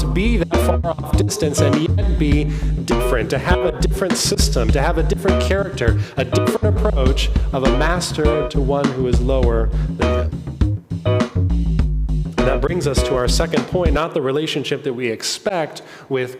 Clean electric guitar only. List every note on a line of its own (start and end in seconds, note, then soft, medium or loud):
0.53 0.74 F#4 medium
0.53 0.74 B4 loud
0.53 0.75 D#5 loud
1.58 1.75 F#4 medium
1.58 1.74 B4 medium
1.58 1.74 D#5 medium
2.91 3.12 F#4 medium
2.91 3.12 B4 loud
2.91 3.12 D#5 medium
3.50 3.68 F#4 medium
3.50 3.68 B4 medium
3.50 3.68 D#5 medium
5.28 5.45 F#4 medium
5.28 5.46 B4 medium
5.28 5.46 D#5 loud
6.32 6.49 F#4 medium
6.32 6.49 B4 medium
6.32 6.48 D#5 medium
7.65 7.86 F#4 medium
7.65 7.86 B4 medium
7.65 7.86 D#5 medium
8.25 8.45 F#4 medium
8.25 8.45 B4 medium
8.25 8.46 D#5 loud
10.01 10.19 F#4 medium
10.01 10.19 B4 medium
10.01 10.19 D#5 loud
11.06 11.22 F#4 medium
11.06 11.22 B4 medium
11.06 11.21 D#5 medium
12.38 12.55 F#4 medium
12.38 12.55 B4 loud
12.38 12.56 D#5 loud
12.96 13.14 F#4 medium
12.96 13.14 B4 medium
12.96 13.15 D#5 loud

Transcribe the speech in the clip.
to be that far off distance and yet be different, to have a different system, to have a different character, a different approach of a master to one who is lower than him. And that brings us to our second point not the relationship that we expect with